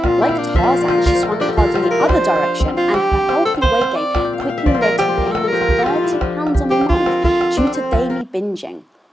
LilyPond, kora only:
<<
  \new Staff \with { instrumentName = "Kora" } { \time 12/8 \key f \major \tempo 4. = 117 r8 g''16 f''16 g''16 f''16 e''16 d''16 c''16 d''16 c''16 bes'16 d''16 c''16 bes'16 a'16 g'16 a'16 bes'16 a'16 g'16 f'16 e'16 d'16~ | d'16 r8. f''4 c''4. c''4 f''4. | r16 g''16 f''16 g''16 f''16 e''16 d''16 c''16 d''16 e''16 d''16 c''16 bes'16 a'16 bes'16 a'16 g'16 f'16 g'16 a'16 g'16 f'16 e'16 d'16~ | d'16 r8. g'8 c''4 bes'8 a'4. c''4 bes'8 | }
  \new Staff \with { instrumentName = "Kora" } { \clef bass \time 12/8 \key f \major bes,4 r8 f4 f4 r8 f4 f4 | f4 r8 c'4 c'4 r8 c'4 c'4 | bes,4 r8 f4 f4 r8 f4 f4 | f4 r8 c'4 c'4 r8 c'4 f4 | }
>>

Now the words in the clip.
Like Tarzan, she swung hard in the other direction, and her healthy weight gain quickly led to gaining 30 pounds a month due to daily binging.